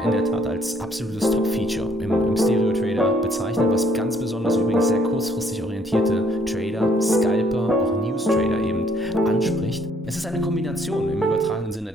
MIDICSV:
0, 0, Header, 1, 2, 480
1, 0, Start_track
1, 0, Tempo, 587084
1, 47, Time_signature, 4, 2, 24, 8
1, 9611, End_track
2, 0, Start_track
2, 0, Title_t, "Reed electric piano"
2, 0, Program_c, 0, 4
2, 0, Control_c, 0, 64, 127
2, 0, Note_on_c, 0, 84, 59
2, 34, Note_on_c, 0, 58, 69
2, 46, Note_on_c, 0, 62, 68
2, 52, Note_on_c, 0, 69, 71
2, 59, Control_c, 0, 64, 0
2, 64, Note_on_c, 0, 72, 82
2, 168, Note_off_c, 0, 84, 0
2, 223, Control_c, 0, 64, 127
2, 860, Note_off_c, 0, 58, 0
2, 866, Note_off_c, 0, 62, 0
2, 869, Note_off_c, 0, 69, 0
2, 875, Note_off_c, 0, 72, 0
2, 995, Note_on_c, 0, 57, 84
2, 1003, Note_on_c, 0, 64, 85
2, 1011, Note_on_c, 0, 67, 76
2, 1016, Note_on_c, 0, 72, 91
2, 1020, Control_c, 0, 64, 0
2, 1152, Control_c, 0, 64, 127
2, 1620, Note_off_c, 0, 57, 0
2, 1624, Note_off_c, 0, 64, 0
2, 1628, Note_off_c, 0, 67, 0
2, 1630, Note_off_c, 0, 72, 0
2, 1717, Note_on_c, 0, 57, 71
2, 1724, Note_on_c, 0, 64, 67
2, 1733, Note_on_c, 0, 67, 67
2, 1740, Note_on_c, 0, 72, 84
2, 1929, Note_off_c, 0, 57, 0
2, 1933, Note_off_c, 0, 64, 0
2, 1937, Note_off_c, 0, 67, 0
2, 1941, Note_off_c, 0, 72, 0
2, 1954, Note_on_c, 0, 57, 76
2, 1962, Note_on_c, 0, 65, 66
2, 1972, Note_on_c, 0, 67, 69
2, 1978, Note_on_c, 0, 71, 82
2, 1981, Control_c, 0, 64, 0
2, 2108, Control_c, 0, 64, 127
2, 2433, Note_on_c, 0, 59, 88
2, 2441, Note_off_c, 0, 65, 0
2, 2442, Note_off_c, 0, 57, 0
2, 2444, Note_on_c, 0, 63, 81
2, 2451, Note_off_c, 0, 67, 0
2, 2451, Note_on_c, 0, 65, 78
2, 2454, Note_off_c, 0, 71, 0
2, 2456, Note_on_c, 0, 73, 101
2, 2460, Control_c, 0, 64, 0
2, 2584, Control_c, 0, 64, 127
2, 2853, Note_off_c, 0, 59, 0
2, 2859, Note_off_c, 0, 63, 0
2, 2862, Note_off_c, 0, 65, 0
2, 2865, Note_off_c, 0, 73, 0
2, 2918, Note_on_c, 0, 58, 92
2, 2923, Note_on_c, 0, 62, 81
2, 2931, Note_on_c, 0, 64, 77
2, 2937, Note_on_c, 0, 69, 84
2, 2941, Control_c, 0, 64, 0
2, 2943, Note_on_c, 0, 72, 99
2, 3104, Control_c, 0, 64, 127
2, 3542, Note_off_c, 0, 58, 0
2, 3544, Note_off_c, 0, 62, 0
2, 3548, Note_off_c, 0, 64, 0
2, 3551, Note_off_c, 0, 69, 0
2, 3554, Note_off_c, 0, 72, 0
2, 3635, Note_on_c, 0, 58, 82
2, 3644, Note_on_c, 0, 62, 75
2, 3651, Note_on_c, 0, 64, 69
2, 3653, Note_on_c, 0, 69, 64
2, 3663, Note_on_c, 0, 72, 81
2, 3849, Note_off_c, 0, 58, 0
2, 3853, Note_off_c, 0, 62, 0
2, 3857, Note_off_c, 0, 64, 0
2, 3858, Note_off_c, 0, 69, 0
2, 3863, Note_off_c, 0, 72, 0
2, 3875, Note_on_c, 0, 58, 75
2, 3884, Note_on_c, 0, 62, 71
2, 3891, Note_on_c, 0, 69, 66
2, 3899, Note_on_c, 0, 72, 85
2, 3903, Control_c, 0, 64, 0
2, 4045, Control_c, 0, 64, 127
2, 4701, Note_off_c, 0, 58, 0
2, 4706, Note_off_c, 0, 62, 0
2, 4709, Note_off_c, 0, 69, 0
2, 4713, Note_off_c, 0, 72, 0
2, 4843, Note_on_c, 0, 57, 87
2, 4850, Note_on_c, 0, 64, 79
2, 4858, Note_on_c, 0, 67, 81
2, 4861, Control_c, 0, 64, 0
2, 4867, Note_on_c, 0, 72, 100
2, 5023, Control_c, 0, 64, 127
2, 5464, Note_off_c, 0, 57, 0
2, 5467, Note_off_c, 0, 64, 0
2, 5471, Note_off_c, 0, 67, 0
2, 5476, Note_off_c, 0, 72, 0
2, 5559, Note_on_c, 0, 57, 77
2, 5570, Note_on_c, 0, 64, 79
2, 5577, Note_on_c, 0, 67, 71
2, 5583, Note_on_c, 0, 72, 92
2, 5771, Note_off_c, 0, 57, 0
2, 5776, Note_off_c, 0, 64, 0
2, 5780, Note_off_c, 0, 67, 0
2, 5783, Note_off_c, 0, 72, 0
2, 5800, Note_on_c, 0, 57, 75
2, 5808, Note_on_c, 0, 65, 70
2, 5818, Note_on_c, 0, 67, 64
2, 5822, Control_c, 0, 64, 0
2, 5827, Note_on_c, 0, 71, 92
2, 5954, Control_c, 0, 64, 127
2, 6283, Note_on_c, 0, 59, 92
2, 6285, Note_off_c, 0, 57, 0
2, 6287, Note_on_c, 0, 63, 81
2, 6289, Note_off_c, 0, 65, 0
2, 6294, Note_off_c, 0, 67, 0
2, 6297, Note_on_c, 0, 65, 82
2, 6299, Note_off_c, 0, 71, 0
2, 6300, Control_c, 0, 64, 0
2, 6305, Note_on_c, 0, 73, 94
2, 6467, Control_c, 0, 64, 127
2, 6698, Note_off_c, 0, 59, 0
2, 6700, Note_off_c, 0, 63, 0
2, 6705, Note_off_c, 0, 65, 0
2, 6709, Note_off_c, 0, 73, 0
2, 6755, Note_on_c, 0, 57, 95
2, 6766, Note_on_c, 0, 64, 82
2, 6774, Note_on_c, 0, 67, 77
2, 6778, Note_on_c, 0, 73, 92
2, 6779, Control_c, 0, 64, 0
2, 6915, Control_c, 0, 64, 127
2, 7379, Note_off_c, 0, 57, 0
2, 7385, Note_off_c, 0, 64, 0
2, 7389, Note_off_c, 0, 67, 0
2, 7391, Note_off_c, 0, 73, 0
2, 7476, Note_on_c, 0, 57, 77
2, 7488, Note_on_c, 0, 64, 72
2, 7495, Note_on_c, 0, 67, 73
2, 7500, Note_on_c, 0, 69, 86
2, 7688, Note_off_c, 0, 57, 0
2, 7694, Note_off_c, 0, 64, 0
2, 7698, Note_off_c, 0, 67, 0
2, 7700, Note_off_c, 0, 69, 0
2, 7727, Note_on_c, 0, 50, 45
2, 7728, Note_on_c, 0, 53, 43
2, 7733, Note_on_c, 0, 60, 56
2, 7739, Control_c, 0, 64, 0
2, 7859, Control_c, 0, 64, 127
2, 8436, Note_off_c, 0, 50, 0
2, 8439, Note_off_c, 0, 53, 0
2, 8443, Note_off_c, 0, 60, 0
2, 8446, Note_on_c, 0, 50, 48
2, 8447, Note_on_c, 0, 65, 73
2, 8448, Note_on_c, 0, 53, 40
2, 8453, Note_on_c, 0, 60, 45
2, 8663, Note_off_c, 0, 50, 0
2, 8664, Note_off_c, 0, 53, 0
2, 8667, Note_off_c, 0, 60, 0
2, 8895, Note_off_c, 0, 65, 0
2, 8932, Note_on_c, 0, 67, 81
2, 9153, Note_off_c, 0, 67, 0
2, 9170, Note_on_c, 0, 69, 96
2, 9392, Note_off_c, 0, 69, 0
2, 9418, Control_c, 0, 64, 0
2, 9571, Control_c, 0, 64, 127
2, 9611, End_track
0, 0, End_of_file